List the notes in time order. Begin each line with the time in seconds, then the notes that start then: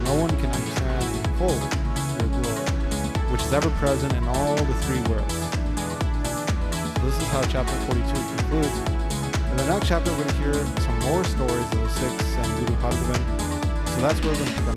Already playing: A3 F#4 E5 G#5 C#6, downlifter
0.05 A1 A2 E3 A3 C#4 G#4, open hi-hat, tambourine, high woodblock
0.18 tambourine
0.29 A1 C#4 E4, kick, tambourine
0.42 tambourine
0.53 A2 E3 A3 C#4 E4 G#4, open hi-hat, tambourine, high conga, low conga, high woodblock
0.66 tambourine
0.77 A1 A3 F#4, kick, clap, tambourine
0.89 A2 E3 A3 C#4 G#4, tambourine, high woodblock
1.00 A1 E4, open hi-hat, tambourine, low conga
1.14 tambourine, high conga
1.24 C#2 E3 B3 C#4 E4 G#4 B4, kick, tambourine
1.36 tambourine, high woodblock
1.48 C#2 G#3, open hi-hat, tambourine
1.61 E3 B3 C#4 G#4, tambourine
1.72 C#2 C#4 E4, kick, clap, tambourine, high woodblock
1.85 tambourine, high conga
1.96 C#2 E3 B3 C#4 E4 G#4, open hi-hat, tambourine
2.09 tambourine
2.19 C#2 G#3, kick, tambourine, high woodblock
2.33 tambourine
2.44 G#1 E3 B3 C#4 E4 G#4, open hi-hat, tambourine, high conga
2.56 tambourine, high woodblock
2.67 C#2 E4, kick, clap, tambourine
2.80 E3 B3 C#4 G#4, tambourine
2.91 C#2 G#3, open hi-hat, tambourine
3.04 tambourine, high conga, high woodblock
3.15 D2 F#3 C#4 D4 E4 A4 F#5 A5 D6, kick, tambourine
3.28 tambourine
3.39 D2 E4, open hi-hat, tambourine, high woodblock
3.51 F#3 C#4 D4 A4, tambourine, low conga
3.63 D2 A3 A4, kick, clap, tambourine
3.75 tambourine, high conga
3.86 D2 F#3 C#4 D4 E4 A4, open hi-hat, tambourine, high woodblock
3.99 tambourine
4.10 D2 E4, kick, tambourine
4.22 tambourine, high woodblock
4.34 D1 F#3 A3 C#4 D4 A4, open hi-hat, tambourine, high conga, low conga
4.47 tambourine
4.58 D2 E4 A4, kick, clap, tambourine
4.70 F#3 C#4 D4 A4, tambourine, high woodblock
4.82 D2 E4, open hi-hat, tambourine, low conga
4.94 tambourine, high conga
5.05 E2 E3 G#3 B3 D4 G#4 B4 E5 G#5 D6, kick, tambourine, high woodblock
5.18 tambourine
5.29 E2 E4, open hi-hat, tambourine
5.42 E3 B3 D4 G#4, tambourine
5.53 E2 D4 E4, kick, clap, tambourine, high woodblock
5.65 tambourine, high conga
5.77 E2 E3 G#3 B3 D4 G#4, open hi-hat, tambourine
5.90 tambourine, high woodblock
6.01 E2 E4, kick, tambourine
6.14 tambourine
6.24 B1 E3 B3 D4 E4 G#4, open hi-hat, tambourine, high conga
6.37 tambourine, high woodblock
6.48 E1 G#3, kick, clap, tambourine
6.61 E3 B3 D4 B4, tambourine
6.72 E2 E4, open hi-hat, tambourine, high woodblock
6.85 tambourine, high conga
6.96 A1 A2 E3 A3 C#4 G#4 C#6, kick, tambourine
7.09 tambourine
7.20 A1 E4, open hi-hat, tambourine
7.32 A2 E3 A3 C#4 G#4, tambourine, low conga, high woodblock
7.44 A1 E4 F#4, kick, clap, tambourine
7.56 tambourine, high conga
7.67 A1 A2 E3 A3 C#4 G#4, open hi-hat, tambourine, high woodblock
7.80 tambourine
7.91 A1 C#4 E4, kick, tambourine
8.04 tambourine
8.15 A2 E3 A3 C#4 E4 G#4, open hi-hat, tambourine, high conga, low conga, high woodblock
8.28 tambourine
8.39 A1 A3 F#4, kick, clap, tambourine
8.51 A2 E3 A3 C#4 G#4, tambourine, high woodblock
8.62 A1 E4, open hi-hat, tambourine, low conga
8.75 tambourine, high conga
8.86 C#2 E3 B3 C#4 E4 G#4 B4 E5, kick, tambourine
8.99 tambourine, high woodblock
9.10 C#2 G#3, open hi-hat, tambourine
9.23 E3 B3 C#4 G#4, tambourine
9.34 C#2 C#4 E4, kick, clap, tambourine, high woodblock
9.47 tambourine, high conga
9.58 C#2 E3 B3 C#4 E4 G#4, open hi-hat, tambourine
9.71 tambourine
9.82 C#2 G#3, kick, tambourine, high woodblock
9.95 tambourine
10.05 G#1 E3 B3 C#4 E4 G#4, open hi-hat, tambourine, high conga
10.18 tambourine, high woodblock
10.29 C#2 E4, kick, clap, tambourine
10.42 E3 B3 C#4 G#4, tambourine
10.53 C#2 G#3, open hi-hat, tambourine
10.65 tambourine, high conga, high woodblock
10.77 D2 F#3 C#4 D4 E4 A4 F#5 A5 D6, kick, tambourine
10.90 tambourine
11.01 D2 E4, open hi-hat, tambourine, high woodblock
11.13 F#3 C#4 D4 A4, tambourine, low conga
11.24 D2 A3 A4, kick, clap, tambourine
11.37 tambourine, high conga
11.48 D2 F#3 C#4 D4 E4 A4, open hi-hat, tambourine, high woodblock
11.61 tambourine
11.72 D2 E4, kick, tambourine
11.85 tambourine, high woodblock
11.96 D1 F#3 A3 C#4 D4 A4, open hi-hat, tambourine, high conga, low conga
12.09 tambourine
12.20 D2 E4 A4, kick, clap, tambourine
12.32 F#3 C#4 D4 A4, tambourine, high woodblock
12.43 D2 E4, open hi-hat, tambourine, low conga
12.56 tambourine, high conga
12.67 E2 E3 G#3 B3 D4 G#4 B4 E5 G#5, kick, tambourine, high woodblock
12.80 tambourine
12.91 E2 E4, kick, open hi-hat, tambourine
13.04 E3 B3 D4 G#4, tambourine, low conga
13.15 E2 D4 E4, kick, clap, tambourine
13.28 tambourine, high conga
13.39 E2 E3 G#3 B3 D4 G#4, open hi-hat, tambourine
13.51 tambourine, high woodblock
13.63 E2 E4, kick, tambourine, reverse cymbal
13.76 tambourine
13.86 E2 E3 B3 D4 E4 G#4, open hi-hat, tambourine, high conga
13.99 B3, tambourine, high woodblock
14.10 E2 E4, kick, snare, clap, tambourine
14.23 E3 G#3 B3 D4 B4, snare, tambourine
14.34 E2 G#3, open hi-hat, tambourine, high woodblock
14.46 C#4, snare, tambourine, high conga
14.58 A1 A2 E3 A3 C#4 G#4 C#6, kick, ride, tambourine, crash
14.71 tambourine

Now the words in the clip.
No one can understand in full your glory, which is ever present in all the three worlds. So, this is how chapter 42 concludes. In the next chapter, we're going to hear some more stories of the Sikhs and Guru Hargobind. So, that's where we're going to pick up